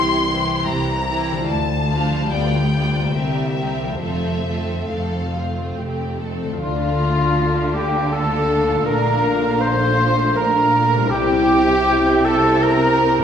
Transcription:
Already playing: cello section C2, double bass section C2, harp C3 E4 G4 C5, viola section E3 E4, violin section G4 C5 C6
0.30 viola section E3 E4, violin section G4 C5
0.68 double bass section C2, cello section C2, violin section A#5
1.08 viola section E3 E4, violin section G4 C5
1.31 harp D3
1.35 harp D4
1.40 harp F4
1.44 double bass section D2, harp F5
1.48 cello section D2, violin section A5
1.89 viola section F3 D4, violin section F4 F5
2.12 harp D3
2.17 harp B3
2.21 harp G4
2.26 harp F5
2.30 double bass section D2, cello section D2, viola section G3 B3, violin section F4 D5 G5
2.71 viola section G3 B3, violin section F4 D5
2.96 harp C3
3.01 harp A#3
3.05 harp G4
3.09 harp C5, violin section E5
3.14 cello section C2, double bass section C2, viola section G3 C4, violin section G4 A#4
3.57 viola section G3 C4, violin section G4 A#4
3.83 harp F3
3.87 harp A3
3.92 harp A4
3.96 harp C5
4.01 double bass section F1, cello section F2, viola section A3 C4, violin section F4 A4 E5
4.46 viola section A3 C4, violin section F4 A4
4.89 double bass section F1, cello section F2, violin section A4 F5
5.33 viola section A3 C4, violin section F4
5.76 double bass section F1, cello section F2, violin section G4
6.19 viola section A3 C4, violin section A4
6.43 harp D3
6.48 harp A3
6.52 harp F4
6.57 cello section D3, french horn section A3 D4, clarinet F4, cor anglais F4, harp D5
6.61 double bass section D2, viola section A3 D4, trumpet section F4, violin section F4 F5, flute F5
7.75 clarinet G4, violin section G4, cor anglais G4, trumpet section G4, flute G5
8.12 french horn section A3 D4, clarinet A4, violin section A4, trumpet section A4, cor anglais A4, flute A5
8.69 harp A#2
8.73 harp A3
8.78 harp F4
8.82 french horn section A3 D4, cor anglais A#4, clarinet A#4, trumpet section A#4, harp D5
8.87 double bass section A#1, cello section A#2, violin section A#4, flute A#5
9.61 clarinet C5, trumpet section C5, cor anglais C5, violin section C5, flute C6
10.36 french horn section A3 D4, cor anglais A#4, clarinet A#4, trumpet section A#4, violin section A#4, flute A#5
10.93 harp C3
10.97 harp G3
11.02 harp E4
11.06 harp C5, violin section E5, flute G5
11.10 double bass section C2, cello section C3, french horn section G3 E4, viola section C4 G4, cor anglais G4, clarinet G4, trumpet section G4, violin section G4
12.25 clarinet A4, cor anglais A4, trumpet section A4, violin section A4, flute A5
12.62 violin section A#4, clarinet A#4, cor anglais A#4, trumpet section A#4, flute A#5
13.18 harp A2

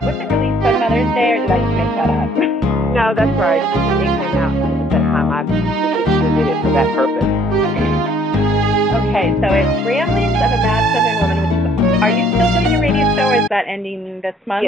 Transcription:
Already playing: fretless electric bass C2, violin section F5
0.02 nylon-string guitar F3 G#3 C4 G#4
0.29 fretless electric bass G#1, nylon-string guitar G#3 C4 D#4 A#4
0.63 violin section G4
0.75 violin section F4
0.89 fretless electric bass D#2, nylon-string guitar G#3 C4 D#4 A#4, violin section D#4
1.20 violin section C4, nylon-string guitar C4 D#4 A#4
1.36 violin section C4
1.48 fretless electric bass G#1, nylon-string guitar G#3 C4 D#4 A#4, violin section A#3
2.04 fretless electric bass D#2, nylon-string guitar G#3 C4 D#4 A#4
2.35 nylon-string guitar C4 D#4 A#4
2.62 fretless electric bass C#2, nylon-string guitar C#3 F3 G#3 C#4 F4
3.16 fretless electric bass G#1, nylon-string guitar F3 G#3 C#4 F4
3.20 violin section C#4
3.36 violin section C#4
3.62 violin section G#4
3.74 fretless electric bass C#2, nylon-string guitar C#3 F3 G#3 C#4 F4, violin section F4
3.91 violin section G4
4.05 violin section F4
4.19 violin section D#4
4.32 fretless electric bass C#2, nylon-string guitar F3 G#3 C#4 F4, violin section C#4
4.63 fretless electric bass D#2, nylon-string guitar G#3 C#4 F4
4.90 fretless electric bass D#2, nylon-string guitar D#3 G3 A#3 D#4 F4
5.47 fretless electric bass A#1, nylon-string guitar G3 A#3 D#4 F4, violin section D#4
5.66 violin section D#4
5.94 violin section A#4
6.05 fretless electric bass D#2, nylon-string guitar D#3 G3 A#3 D#4 F4, violin section G4
6.23 violin section D#4
6.38 violin section G4
6.51 violin section G#4
6.63 fretless electric bass D#2, nylon-string guitar G3 A#3 D#4 F4, violin section A#4
6.93 nylon-string guitar A#3 D#4 F4
7.21 fretless electric bass G#1, nylon-string guitar G#2 D#3 G#3 C4 D#4 G#4
7.52 violin section G4
7.64 violin section F4
7.78 fretless electric bass D#2, nylon-string guitar G#3 C4 D#4 G#4, violin section F4
8.07 violin section D#4
8.33 fretless electric bass G#1, nylon-string guitar G#2 D#3 G#3 C4 D#4 G#4, violin section G#4
8.89 fretless electric bass C2, nylon-string guitar G#3 C4 D#4 G#4
9.21 fretless electric bass A#1, nylon-string guitar G#3 C4 D#4 G#4
9.37 fretless electric bass C2
9.48 fretless electric bass C#2, nylon-string guitar C#3 G#3 C#4 D#4 F4, violin section C#5
9.64 violin section D#5
9.79 violin section F5
10.05 fretless electric bass A#1, nylon-string guitar G#3 C#4 D#4 F4, violin section F5
10.36 violin section G#5
10.62 fretless electric bass A1, nylon-string guitar A2 E3 A3 C#4 E4 A4, violin section A5
11.21 fretless electric bass E2, nylon-string guitar A3 C#4 E4 A4
11.50 nylon-string guitar A3 C#4 E4 A4
11.78 fretless electric bass A#1, nylon-string guitar A#2 F#3 A#3 D#4 A#4
11.82 violin section C#5
11.96 violin section D#5
12.10 violin section F5
12.32 fretless electric bass A#1, nylon-string guitar F#3 A#3 D#4 A#4
12.36 violin section F5
12.63 nylon-string guitar A#3 D#4 A#4, violin section F#5
12.88 fretless electric bass G#1, nylon-string guitar G#2 D#3 G#3 C4 D#4 G#4, violin section G#5

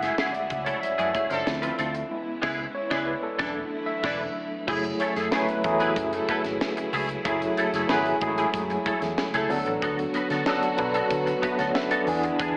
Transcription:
Already playing: string section C#3 F#3 E4 G#4, tine electric piano G#3 A3 E4 F#5
0.00 clean electric guitar A3 E4 G#4, tine electric piano E5, snare, closed hi-hat
0.18 clean electric guitar A3 E4 G#4, snare
0.32 tine electric piano D5, muted clean electric guitar stroke, closed hi-hat
0.50 fingered electric bass C#2, muted clean electric guitar stroke, kick, closed hi-hat
0.64 clean electric guitar A3 E4 A4, tine electric piano C#5, closed hi-hat
0.81 tine electric piano E5, muted clean electric guitar stroke, muted fingered electric bass stroke, closed hi-hat
0.98 fingered electric bass F#2, horn section E3 C#4 A4, clean electric guitar A3 E4 G#4, closed hi-hat
1.14 clean electric guitar A3 E4 G#4, kick, closed hi-hat
1.30 fingered electric bass F#1, horn section F3 D4 A4, muted clean electric guitar stroke, snare, closed hi-hat
1.45 fingered electric bass D2, string section D3 F3 A3 C4 D4, tine electric piano F3 C4 E4, muted clean electric guitar stroke, snare
1.62 clean electric guitar C4 F4 B4, closed hi-hat
1.78 fingered electric bass D2, clean electric guitar C4 F4 A4, closed hi-hat
1.95 muted clean electric guitar stroke, closed hi-hat
2.10 string section C#3 E3 G#3 B3 E4, tine electric piano G#3 B3 E4
2.42 fingered electric bass C#2, horn section G#3 E4 B4, clean electric guitar B3 E4 G#4, kick, snare, crash
2.75 tine electric piano C#5
2.90 fingered electric bass C#2, horn section G#3 E4 B4, clean electric guitar B3 E4 G#4, tine electric piano D5, kick, snare
3.06 tine electric piano B4
3.23 tine electric piano A4
3.38 fingered electric bass E1, string section D3 A3 E4, horn section E3 D4 A4, tine electric piano F#3 A3 D4, clean electric guitar D4 E4 A4, kick, snare
3.86 tine electric piano E5
4.04 fingered electric bass E1, horn section E3 D4 B4, clean electric guitar D4 E4 A4, kick, snare, crash
4.67 fingered electric bass F#1, string section C#3 F#3 A3 E4 G#4, tine electric piano F#3 A3 E4 G#4, clean electric guitar A3 E4 G#4, kick, crash
4.84 closed hi-hat
5.00 clean electric guitar A3 E4 A4, horn section C#4 C#5, closed hi-hat
5.16 fingered electric bass F#2, horn section A3 A4, clean electric guitar A3 E4 G#4, snare, closed hi-hat
5.31 tine electric piano F#3 A3 E4 B4, clean electric guitar A3 E4 G#4, horn section C#4 C#5, snare
5.48 horn section B3 B4, muted clean electric guitar stroke, closed hi-hat
5.64 fingered electric bass E2, tine electric piano F#3 A3 E4 G#4, muted clean electric guitar stroke, kick, closed hi-hat
5.80 clean electric guitar A3 E4 G#4, horn section B3 B4, closed hi-hat
5.96 fingered electric bass F#2, kick, closed hi-hat
6.13 horn section A3 A4, muted clean electric guitar stroke, closed hi-hat
6.29 clean electric guitar A3 E4 A4, horn section B3 B4, kick, closed hi-hat
6.44 fingered electric bass G#1, muted clean electric guitar stroke, snare, closed hi-hat
6.61 snare
6.77 muted clean electric guitar stroke, closed hi-hat
6.93 fingered electric bass C#2, clean electric guitar A3 E4 G#4, open hi-hat
7.09 muted clean electric guitar stroke, closed hi-hat
7.25 fingered electric bass F#1, tine electric piano F#3 A3 E4 G#4, clean electric guitar A3 E4 G#4, kick, closed hi-hat
7.42 closed hi-hat
7.57 clean electric guitar A3 E4 A4, closed hi-hat
7.73 fingered electric bass F#1, horn section A3 A4, clean electric guitar A3 E4 G#4, snare, closed hi-hat
7.88 fingered electric bass G#1, tine electric piano F#3 A3 E4 G#4, clean electric guitar A3 E4 G#4, horn section B3 B4, snare
8.06 muted clean electric guitar stroke, closed hi-hat
8.20 fingered electric bass A1, tine electric piano F#3 G#3 E4 G#4, muted clean electric guitar stroke, kick, closed hi-hat
8.27 tine electric piano A3
8.38 clean electric guitar A3 E4 G#4, closed hi-hat
8.54 fingered electric bass F#2, kick, closed hi-hat
8.70 muted clean electric guitar stroke, closed hi-hat
8.86 clean electric guitar A3 E4 A4, kick, closed hi-hat
9.02 fingered electric bass E2, muted clean electric guitar stroke, snare, closed hi-hat
9.18 muted clean electric guitar stroke, snare
9.34 fingered electric bass C#2, horn section A3 A4, clean electric guitar A3 E4 G#4, closed hi-hat
9.49 fingered electric bass D2, string section D3 B3 F#4, tine electric piano F#3 B3 D4 A4, muted clean electric guitar stroke, open hi-hat
9.66 fingered electric bass A1, muted clean electric guitar stroke, closed hi-hat
9.82 fingered electric bass D2, clean electric guitar B3 F#4 A4, kick, closed hi-hat
9.99 closed hi-hat
10.14 clean electric guitar B3 F#4 B4, closed hi-hat
10.30 fingered electric bass D3, clean electric guitar B3 F#4 A4, snare, closed hi-hat
10.46 tine electric piano F#3 B3 D4 A4, clean electric guitar B3 F#4 A4, snare
10.63 muted clean electric guitar stroke, closed hi-hat
10.77 fingered electric bass B2, tine electric piano F#3 B3 D4 B4, muted clean electric guitar stroke, kick, closed hi-hat
10.94 clean electric guitar B3 F#4 A4, closed hi-hat
11.10 fingered electric bass D3, muted clean electric guitar stroke, kick, closed hi-hat
11.26 muted clean electric guitar stroke, closed hi-hat
11.42 clean electric guitar B3 F#4 B4, tine electric piano E5 A5, kick, closed hi-hat
11.58 fingered electric bass D2, clean electric guitar B3 F#4 A4, tine electric piano C#5 F#5, snare, closed hi-hat
11.74 tine electric piano B4 E5, muted clean electric guitar stroke, snare
11.91 clean electric guitar B3 F#4 A4, tine electric piano A4 D5, closed hi-hat
12.07 fingered electric bass E2, tine electric piano E3 B3 D4 G#4, string section E3 E4 G#4, muted clean electric guitar stroke, open hi-hat
12.23 muted clean electric guitar stroke, closed hi-hat
12.39 fingered electric bass E2, clean electric guitar B3 D4 G#4, kick, closed hi-hat

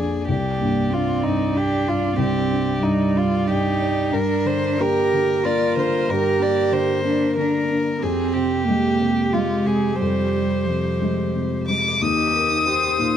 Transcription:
Already playing: felt piano A#1 F2, violin G#4, viola D5
0.00 felt piano D4
0.27 felt piano C2, violin G4, viola D5
0.58 felt piano G2, cello A#3
0.89 cello C4, felt piano D4, violin F4
1.23 felt piano G2, violin D#4
1.55 cello D4, felt piano D4, violin G4
1.86 felt piano G2, violin F4
2.17 felt piano C2, cello C4, violin G4
2.51 felt piano D4
2.82 felt piano G2, cello G3, violin D#4
3.16 felt piano D4, violin F4
3.47 felt piano G2, cello D#4, violin G4
3.82 felt piano D5
4.11 felt piano G2, cello D4, viola A#4, violin A#4
4.45 felt piano D3, violin C5
4.80 felt piano A#3, cello G4, violin A#4
5.13 felt piano D3
5.43 felt piano A#3, cello F4, violin D5
5.76 felt piano D3, violin C5
6.08 felt piano G2, cello G4, violin A#4
6.39 felt piano A#3, violin D5
6.71 felt piano D3, violin C5
7.05 felt piano A#3, cello D4
7.37 felt piano D3, cello D4, violin A#4
7.70 felt piano A#3
8.00 felt piano F2, cello C4, viola G4, violin G#4
8.34 felt piano C3, violin G4
8.65 felt piano G#3, cello A#3
9.00 felt piano C3
9.32 cello G#3, felt piano G#3, violin F4
9.65 felt piano C3, violin G#4
9.97 felt piano F2, cello G3
10.02 violin C5
10.34 felt piano G3
10.65 felt piano C3, cello F3
11.02 felt piano G#3
11.35 felt piano C3
11.68 felt piano G#3, violin D6
12.01 felt piano D#2, cello D#4, vibraphone D#4, viola G4, violin D#6
12.18 vibraphone D#5
12.34 vibraphone G4, felt piano A#4
12.50 vibraphone D#4
12.66 felt piano G4, cello G4, viola C5
12.83 vibraphone G4
12.99 felt piano A#2, vibraphone D#4, cello F4

